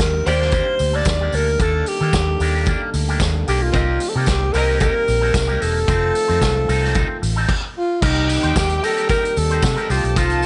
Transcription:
Already playing: D#3 G3 A#3 D4 G4 A#4
0.00 D#2
0.14 muted clean electric guitar stroke
0.26 D#2 A#3 D4 G4 C5 D5, open hi-hat, tambourine
0.40 A#3 D4 G4, snare
0.52 A#3 D4 G4, kick, closed hi-hat, tambourine
0.67 muted clean electric guitar stroke
0.79 D2, muted clean electric guitar stroke, open hi-hat, tambourine
0.93 A#3 D4 A4 D5
1.05 D#2, kick, snare, closed hi-hat, tambourine
1.21 A#3 D4 G4
1.32 D2 A#3 D4 A4 A#4, open hi-hat, tambourine
1.47 muted clean electric guitar stroke, tambourine
1.59 D#2 A#3 D4 A4, kick, closed hi-hat, tambourine
1.86 G4, muted clean electric guitar stroke, open hi-hat, tambourine
2.01 D#3 A#3 D4 A4
2.13 D#2, muted clean electric guitar stroke, kick, snare, closed hi-hat, tambourine
2.28 muted clean electric guitar stroke
2.40 D#2 A#3 D4 G4, open hi-hat, tambourine
2.55 A#3 D4 G4
2.66 A#3 D4 G4, kick, closed hi-hat, tambourine
2.82 muted clean electric guitar stroke
2.94 D2, muted clean electric guitar stroke, open hi-hat, tambourine
3.08 A#3 D4 G4, tambourine
3.20 D#2, kick, snare, closed hi-hat, tambourine
3.35 muted clean electric guitar stroke
3.47 B1 A#3 D4 G4, open hi-hat, tambourine
3.62 F4, muted clean electric guitar stroke
3.72 C2 A#3 C4 D#4 G4 A#4 D#5, kick, closed hi-hat, tambourine
4.00 muted clean electric guitar stroke, open hi-hat, tambourine
4.09 A4
4.15 C3 A#3 D#4 G4 A4
4.26 C2, muted clean electric guitar stroke, kick, snare, closed hi-hat, tambourine
4.42 muted clean electric guitar stroke
4.53 C2 A#3 C4 D#4 G4 A#4 D#5, open hi-hat, tambourine
4.68 A#3 D#4 G4
4.80 A#3 D#4 G4 A#4, kick, closed hi-hat, tambourine
4.94 muted clean electric guitar stroke
5.08 A#1, muted clean electric guitar stroke, open hi-hat, tambourine
5.21 A#3 D#4 A4
5.34 C2, muted clean electric guitar stroke, kick, snare, closed hi-hat, tambourine
5.47 A#3 D#4 G4, tambourine
5.61 E1 A#3 D#4 A4, open hi-hat, tambourine
5.74 muted clean electric guitar stroke, tambourine
5.88 F1 D#3 F3 A3 C4 D#4 F4 C5, kick, closed hi-hat, tambourine
6.14 muted clean electric guitar stroke, open hi-hat, tambourine
6.28 F2 C4 D#4 C5, tambourine
6.41 C2, muted clean electric guitar stroke, kick, snare, closed hi-hat, tambourine
6.56 muted clean electric guitar stroke
6.68 C2 C4 D#4 A4, open hi-hat, tambourine
6.82 C4 D#4 A4, snare
6.95 C4 D#4 A4, kick, closed hi-hat, tambourine
7.09 muted clean electric guitar stroke
7.22 A1, muted clean electric guitar stroke, open hi-hat, tambourine
7.36 C4 D#4 A4
7.49 kick, crash
7.76 F4
8.01 C2 D#3 G3 A#3 C4 D#4 G4 A#4 G5, kick, crash, tambourine
8.16 closed hi-hat
8.29 muted clean electric guitar stroke, open hi-hat, tambourine
8.43 D#2 D#4 G4 C5, closed hi-hat
8.56 D#2 G4, kick, snare, tambourine
8.70 muted clean electric guitar stroke, closed hi-hat
8.83 D#4 G4 A4 A#4, open hi-hat, tambourine
8.97 D#4 G4 A#4, closed hi-hat
9.09 D#4 G4 A#4, kick, closed hi-hat, tambourine
9.24 muted clean electric guitar stroke, closed hi-hat
9.37 D#2 A4, muted clean electric guitar stroke, open hi-hat, tambourine
9.51 D#4 G4 C5, closed hi-hat
9.62 C3, muted clean electric guitar stroke, kick, snare, tambourine
9.77 D#4 G4 A#4, closed hi-hat
9.90 C2 D#3 F3 D#4 F4 G4 A4 C5 A5, open hi-hat, tambourine
10.04 B1, muted clean electric guitar stroke, closed hi-hat
10.16 C2 D#4 F4 C5, kick, closed hi-hat, tambourine
10.30 closed hi-hat
10.42 tambourine

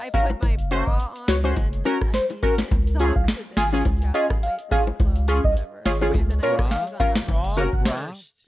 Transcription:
0.01 closed hi-hat
0.14 C#4 F#4 A#4 F5, kick, closed hi-hat, low bongo
0.30 high bongo
0.43 F#1, kick, closed hi-hat, high bongo
0.59 closed hi-hat
0.71 C#4 F#4 C5, closed hi-hat
0.87 F#1 D#5, kick
1.00 closed hi-hat
1.16 closed hi-hat
1.28 C#2 F#4 C#5, snare, closed hi-hat, high bongo
1.44 C#4 F#4 C5, high bongo
1.57 F#1, kick, closed hi-hat, high bongo
1.73 closed hi-hat
1.85 C#4 F#4 A#4, closed hi-hat, high bongo
2.02 kick, cross-stick
2.14 C5, snare, closed hi-hat
2.30 closed hi-hat, high bongo
2.43 C#4 F#4 A#4, kick, closed hi-hat, low bongo
2.58 snare, high bongo
2.71 C#2, kick, closed hi-hat, high bongo
2.87 closed hi-hat
3.00 C#4 F4 G#4, closed hi-hat
3.16 C2 F5, kick
3.28 snare, closed hi-hat
3.57 G#1 F4 G#4 G#5, snare, closed hi-hat
3.73 C#4 F4 G#4, high bongo
3.85 C#2, kick, closed hi-hat, high bongo
4.02 closed hi-hat
4.14 C#4 F4 G#4 D#5, closed hi-hat
4.30 kick, cross-stick
4.43 F5, closed hi-hat
4.59 closed hi-hat
4.71 C#4 F4 G#4 F5, kick, closed hi-hat, low bongo
4.87 high bongo
5.00 C#2, kick, closed hi-hat, high bongo
5.16 closed hi-hat
5.28 C#4 F4 G#4, closed hi-hat
5.44 C2 D#5, kick
5.57 closed hi-hat
5.85 G#1 F4 G#4 C#5, snare, closed hi-hat
6.01 C#4 F4 G#4, high bongo
6.14 C#2, kick, closed hi-hat, high bongo
6.30 closed hi-hat
6.43 C#4 F4 A#4 C#5, closed hi-hat
6.59 kick, cross-stick
6.71 F5, snare, closed hi-hat
6.87 closed hi-hat
7.00 C#4 F4 A#4 F5, kick, closed hi-hat, low bongo
7.16 snare, high bongo
7.28 F#1, kick, closed hi-hat, high bongo
7.44 closed hi-hat
7.57 C#4 F#4 A#4, closed hi-hat
7.73 F#1 F#5, kick
7.85 snare, closed hi-hat

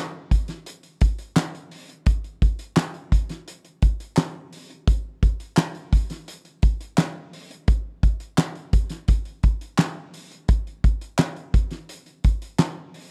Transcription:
0.31 kick, closed hi-hat
0.48 snare, closed hi-hat
0.66 closed hi-hat
0.83 closed hi-hat
1.01 kick, closed hi-hat
1.19 closed hi-hat
1.36 snare, clap, closed hi-hat
1.55 closed hi-hat
1.71 open hi-hat
1.89 closed hi-hat
2.06 kick, closed hi-hat
2.24 closed hi-hat
2.42 kick, closed hi-hat
2.59 closed hi-hat
2.76 snare, clap, closed hi-hat
2.94 closed hi-hat
3.12 kick, closed hi-hat
3.29 snare, closed hi-hat
3.48 closed hi-hat
3.65 closed hi-hat
3.82 kick, closed hi-hat
4.00 closed hi-hat
4.17 snare, clap, closed hi-hat
4.53 open hi-hat
4.70 closed hi-hat
4.88 kick, closed hi-hat
5.23 kick, closed hi-hat
5.40 closed hi-hat
5.57 snare, clap, closed hi-hat
5.75 closed hi-hat
5.93 kick, closed hi-hat
6.10 snare, closed hi-hat
6.28 closed hi-hat
6.45 closed hi-hat
6.62 kick, closed hi-hat
6.81 closed hi-hat
6.98 snare, clap, closed hi-hat
7.33 open hi-hat
7.51 closed hi-hat
7.68 kick, closed hi-hat
8.03 kick, closed hi-hat
8.20 closed hi-hat
8.38 snare, clap, closed hi-hat
8.55 closed hi-hat
8.73 kick, closed hi-hat
8.90 snare, closed hi-hat
9.08 kick, closed hi-hat
9.25 closed hi-hat
9.43 kick, closed hi-hat
9.61 closed hi-hat
9.78 snare, clap, closed hi-hat
10.14 open hi-hat
10.32 closed hi-hat
10.48 kick, closed hi-hat
10.67 closed hi-hat
10.84 kick, closed hi-hat
11.01 closed hi-hat
11.18 snare, clap, closed hi-hat
11.36 closed hi-hat
11.54 kick, closed hi-hat
11.71 snare, closed hi-hat
11.89 closed hi-hat
12.06 closed hi-hat
12.24 kick, closed hi-hat
12.42 closed hi-hat
12.59 snare, clap, closed hi-hat
12.94 open hi-hat

